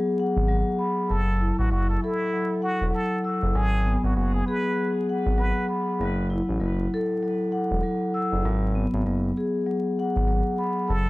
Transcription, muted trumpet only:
1.09 1.55 A4 medium
1.59 1.70 F#4 medium
1.71 1.88 F#4 medium
1.90 2.01 A4 medium
2.03 2.60 E4 medium
2.63 2.91 F#4 medium
2.94 3.21 A4 medium
3.55 4.01 G#4 loud
4.05 4.15 F#4 medium
4.16 4.33 F#4 medium
4.34 4.45 G#4 medium
4.46 4.92 B4 medium
5.38 5.66 B4 medium
10.89 11.10 A4 medium

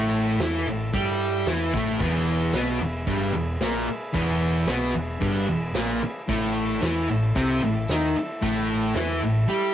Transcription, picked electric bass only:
0.00 0.36 A1 loud
0.39 0.64 E2 medium
0.66 0.91 A1 medium
0.94 1.43 G2 medium
1.47 1.71 E2 loud
1.73 1.98 A1 medium
2.00 2.50 E1 loud
2.53 2.78 B1 medium
2.80 3.05 E1 medium
3.07 3.32 G1 loud
3.35 3.59 E1 medium
3.60 3.85 A#1 loud
3.88 muted picked electric bass stroke soft
4.15 4.64 E1 loud
4.67 4.92 B1 medium
4.95 5.20 E1 medium
5.22 5.46 G1 medium
5.50 5.74 E1 medium
5.75 6.00 A#1 loud
6.02 muted picked electric bass stroke soft
6.29 6.78 A1 loud
6.82 7.07 E2 loud
7.08 7.33 A1 medium
7.36 7.60 C2 loud
7.62 7.87 A1 medium
7.89 8.13 D#2 loud
8.43 8.92 A1 loud
8.96 9.20 E2 loud
9.22 9.47 A1 medium

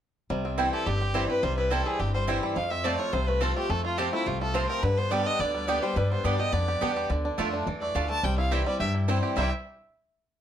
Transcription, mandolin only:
0.58 0.67 C4 medium
0.58 0.67 E4 medium
0.58 0.68 C5 medium
0.58 0.68 G5 loud
1.14 1.24 C4 medium
1.14 1.24 E4 medium
1.14 1.24 C5 loud
1.14 1.24 G5 loud
1.71 1.80 C4 loud
1.71 1.81 E4 medium
1.71 1.81 C5 medium
1.71 1.81 G5 loud
2.27 2.37 C4 medium
2.27 2.37 E4 medium
2.27 2.37 C5 medium
2.27 2.37 G5 medium
2.84 2.94 C4 medium
2.84 2.94 F4 medium
2.84 2.94 C5 medium
2.84 2.94 A5 loud
3.41 3.50 C4 medium
3.41 3.51 F4 medium
3.41 3.51 C5 loud
3.41 3.51 A5 medium
3.98 4.07 C4 medium
3.98 4.07 F4 medium
3.98 4.08 C5 medium
3.98 4.08 A5 loud
4.54 4.64 C4 medium
4.54 4.64 F4 medium
4.54 4.64 C5 medium
4.54 4.64 A5 loud
5.11 5.21 B3 medium
5.11 5.21 G4 medium
5.11 5.21 D5 medium
5.11 5.21 G5 medium
5.68 5.77 B3 medium
5.68 5.78 G4 medium
5.68 5.78 D5 loud
5.68 5.78 G5 loud
6.24 6.34 B3 medium
6.24 6.34 G4 medium
6.24 6.34 D5 loud
6.24 6.35 G5 loud
6.81 6.91 B3 medium
6.81 6.91 G4 medium
6.81 6.91 D5 medium
6.81 6.91 G5 loud
7.38 7.48 A3 medium
7.38 7.48 F4 medium
7.38 7.48 D5 medium
7.38 7.48 A5 loud
7.95 8.04 A3 medium
7.95 8.04 F4 medium
7.95 8.05 D5 medium
7.95 8.05 A5 loud
8.51 8.61 C4 medium
8.51 8.61 E4 medium
8.51 8.61 C5 medium
8.51 8.61 G5 medium
9.08 9.18 C4 medium
9.08 9.18 E4 medium
9.08 9.18 C5 loud
9.08 9.18 G5 loud
9.36 9.48 C4 medium
9.36 9.48 E4 medium
9.36 9.49 C5 medium
9.36 9.49 G5 medium

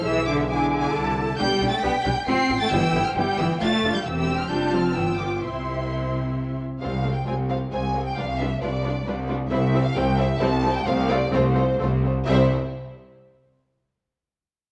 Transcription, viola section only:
0.06 0.49 E4 medium
0.06 0.49 G#4 medium
0.50 0.93 E4 medium
0.50 0.94 G#4 medium
0.94 1.38 E4 medium
0.94 1.38 A4 medium
1.38 1.47 D4 medium
1.38 1.46 G4 medium
1.61 1.69 D4 medium
1.61 1.69 G4 medium
1.82 1.91 D4 medium
1.82 1.91 G4 medium
2.04 2.12 D4 medium
2.04 2.12 G4 medium
2.26 2.35 C4 medium
2.26 2.34 F4 medium
2.50 2.58 C4 medium
2.50 2.58 F4 medium
2.72 2.81 B3 medium
2.72 2.80 E4 medium
2.94 3.02 B3 medium
2.94 3.03 E4 medium
3.17 3.25 B3 medium
3.17 3.25 E4 medium
3.39 3.47 B3 medium
3.39 3.47 E4 medium
3.61 3.69 D4 medium
3.61 3.70 F4 medium
3.84 3.93 D4 medium
3.84 3.92 F4 medium
4.06 4.47 C4 medium
4.06 4.47 G4 medium
4.50 4.72 D4 medium
4.50 4.94 F4 medium
4.74 4.96 C4 medium
4.96 5.42 B3 medium
4.96 5.41 F4 medium
5.42 6.62 C4 medium
5.42 6.62 E4 medium
6.82 6.90 G#3 medium
6.82 6.90 C4 medium
7.04 7.12 G#3 medium
7.04 7.12 C4 medium
7.27 7.35 G#3 medium
7.27 7.35 C4 medium
7.49 7.57 G#3 medium
7.49 7.57 C4 medium
7.71 7.79 G#3 medium
7.71 7.80 C4 medium
7.94 8.02 G#3 medium
7.94 8.02 C4 medium
8.17 8.25 G3 medium
8.17 8.26 D4 medium
8.40 8.49 G3 medium
8.40 8.48 D4 medium
8.63 8.71 G3 medium
8.63 8.71 D4 medium
8.85 8.94 G3 medium
8.85 8.93 D4 medium
9.07 9.16 G3 medium
9.07 9.15 D4 medium
9.29 9.37 G3 medium
9.29 9.37 D4 medium
9.51 9.59 G3 medium
9.51 9.59 C4 medium
9.74 9.82 G3 medium
9.74 9.82 C4 medium
9.96 10.04 G3 medium
9.96 10.04 C4 medium
10.18 10.26 G3 medium
10.18 10.26 C4 medium
10.40 10.48 G3 medium
10.40 10.48 C4 loud
10.64 10.72 G3 medium
10.64 10.72 C4 medium
10.86 10.94 A3 medium
10.86 10.94 C4 medium
11.09 11.17 A3 loud
11.09 11.17 C4 loud
11.32 11.40 A3 medium
11.32 11.40 C4 loud
11.55 11.63 A3 medium
11.55 11.63 C4 medium
11.79 11.87 A3 medium
11.79 11.87 C4 medium
12.02 12.10 A3 medium
12.02 12.10 C4 medium
12.27 12.54 G3 medium
12.27 12.54 C4 medium

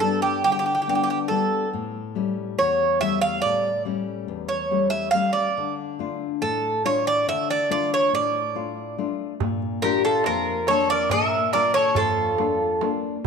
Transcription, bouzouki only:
0.00 0.20 A4 medium
0.22 0.43 G4 medium
0.44 0.51 G4 medium
0.52 0.58 G4 soft
0.59 0.65 G4 medium
0.66 0.73 G4 soft
0.75 0.81 G4 soft
0.82 0.88 G4 soft
0.89 0.94 G4 soft
0.95 1.02 G4 soft
1.03 1.09 G4 medium
1.10 1.18 G4 soft
1.28 1.68 A4 medium
2.59 3.00 C#5 medium
3.01 3.20 E5 loud
3.21 3.41 F5 medium
3.42 3.82 D5 medium
4.48 4.89 C#5 medium
4.90 5.11 E5 medium
5.11 5.32 F5 medium
5.33 5.73 D5 medium
6.42 6.81 A4 medium
6.86 7.07 C#5 medium
7.07 7.28 D5 medium
7.29 7.48 E5 medium
7.50 7.70 D5 medium
7.71 7.90 D5 medium
7.94 8.14 C#5 medium
8.15 9.06 D5 medium
9.82 10.03 A#4 medium
10.05 10.26 A4 medium
10.26 10.70 A#4 medium
10.68 10.90 C#5 medium
10.90 11.10 D5 medium
11.11 11.51 E5 loud
11.53 11.74 D5 medium
11.74 11.97 C#5 medium
11.96 12.88 A4 medium

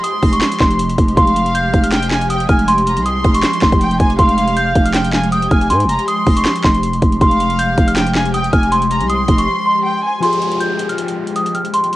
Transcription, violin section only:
0.04 0.75 C6 medium
1.17 1.88 F5 loud
1.92 2.10 G5 medium
2.11 2.29 G#5 medium
2.30 2.48 G5 medium
2.49 2.67 G#5 medium
2.87 3.05 A#5 medium
3.06 3.77 C6 medium
3.81 3.99 G5 medium
4.00 4.18 G#5 medium
4.19 4.90 F5 loud
4.94 5.12 G5 medium
5.13 5.31 G#5 medium
5.32 5.50 G5 medium
5.51 5.69 G#5 medium
5.89 6.07 A#5 medium
6.08 6.79 C6 medium
7.21 7.92 F5 loud
7.96 8.14 G5 medium
8.15 8.33 G#5 medium
8.34 8.52 G5 medium
8.53 8.71 G#5 medium
8.91 9.09 A#5 medium
9.09 9.81 C6 medium
9.85 10.03 G5 medium
10.04 10.22 G#5 medium

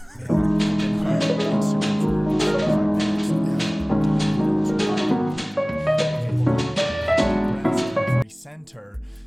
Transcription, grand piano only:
0.29 1.49 E2 soft
0.29 1.06 E3 soft
0.29 1.50 G#3 soft
0.34 1.52 D#4 soft
1.05 1.50 E3 soft
1.05 1.15 E5 soft
1.10 1.51 C#4 soft
1.10 1.24 D#5 soft
1.22 1.33 C#5 soft
1.30 1.40 B4 soft
1.38 1.46 G#4 soft
1.46 2.69 D#2 soft
1.46 1.55 E4 medium
1.51 1.98 D#3 soft
1.51 2.68 G#3 soft
1.51 2.71 C#4 soft
2.00 2.70 D#3 soft
2.00 2.71 F#3 soft
2.00 2.71 A#3 soft
2.26 2.35 D#4 soft
2.31 2.42 F#4 soft
2.40 2.52 G#4 soft
2.47 2.59 A#4 medium
2.54 2.64 C#5 soft
2.61 2.72 D#5 soft
2.66 3.88 E2 soft
2.66 3.26 E3 soft
2.66 3.89 G#3 soft
2.71 3.90 D#4 soft
3.28 3.89 E3 soft
3.28 3.90 C#4 soft
3.89 5.09 D#2 soft
3.89 5.08 D#3 soft
3.89 5.09 G#3 soft
3.89 5.10 C#4 medium
4.37 5.08 F#3 soft
4.37 5.09 A#3 soft
4.37 4.99 D#4 soft
4.69 4.84 A#4 soft
4.79 4.96 G#4 soft
4.89 5.04 F#4 soft
5.00 5.14 D#4 soft
5.10 5.26 D#3 soft
5.10 5.25 F#3 soft
5.10 5.26 A#3 medium
5.10 5.26 B3 medium
5.57 5.85 C#5 medium
5.87 5.98 D#5 medium
6.00 6.17 B4 soft
6.46 6.57 D3 medium
6.46 6.57 F#3 medium
6.46 6.57 A3 medium
6.46 6.57 C#4 medium
6.77 7.05 D5 medium
7.08 7.19 E5 medium
7.17 7.48 F#3 medium
7.17 7.48 G#3 soft
7.17 7.48 B3 soft
7.17 7.48 D4 medium
7.17 7.37 C#5 medium
7.64 7.76 F#3 medium
7.64 7.76 B3 medium
7.64 7.76 C#4 medium
7.64 7.76 E4 medium
7.96 8.22 C#5 medium

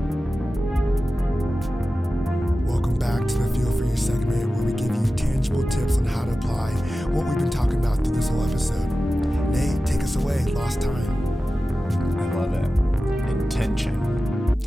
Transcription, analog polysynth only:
0.00 0.44 D4 loud
0.56 1.00 G#4 loud
2.11 2.91 F4 loud
3.03 3.84 G4 loud
3.96 5.38 F4 loud
5.51 5.95 G#4 loud
7.06 7.86 F4 loud
7.98 8.79 D#4 loud
8.91 10.33 D4 loud
10.46 10.90 G#4 loud
12.01 12.81 F4 loud
12.93 13.74 G4 loud
13.86 14.54 F4 loud

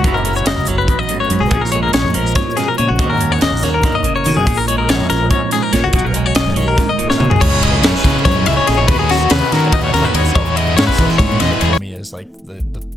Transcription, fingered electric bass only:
0.04 0.44 F#1 medium
0.46 0.56 F#1 medium
0.56 0.66 C#2 medium
0.66 0.87 F#1 medium
1.30 1.40 F#2 medium
1.41 1.50 B1 medium
1.51 1.91 A#1 medium
1.94 2.04 A#1 medium
2.04 2.14 F2 medium
2.16 2.35 A#1 medium
2.79 2.89 A#2 medium
2.90 2.99 A#1 medium
2.99 3.38 D#2 medium
3.43 3.51 D#2 medium
3.52 3.62 A#1 medium
3.62 3.82 D#2 medium
4.26 4.36 D#3 medium
4.36 4.46 F#2 medium
4.46 4.86 A#1 medium
4.90 4.99 A#1 medium
5.00 5.10 F2 medium
5.11 5.30 A#1 medium
5.73 5.83 A#2 medium
5.84 5.93 C#2 medium
5.94 6.33 B1 medium
6.36 6.46 B1 medium
6.46 6.56 F#2 medium
6.56 6.77 B1 medium
7.20 7.29 B2 medium
7.30 7.40 C2 medium
7.41 7.81 C#2 loud
7.82 7.93 F#2 medium
8.04 8.24 C#3 medium
8.26 8.45 F#2 loud
8.47 8.57 C#2 medium
8.68 8.88 A#1 medium
8.88 9.27 D#2 loud
9.31 9.41 D#2 medium
9.52 9.71 D#3 medium
9.73 9.92 D#2 medium
9.94 10.04 D#2 medium
10.14 10.34 D#2 medium
10.35 10.74 E2 loud
10.77 10.87 G#2 loud
10.98 11.18 E3 medium
11.19 11.39 G#2 loud
11.41 11.50 E2 medium
11.62 11.78 E2 medium

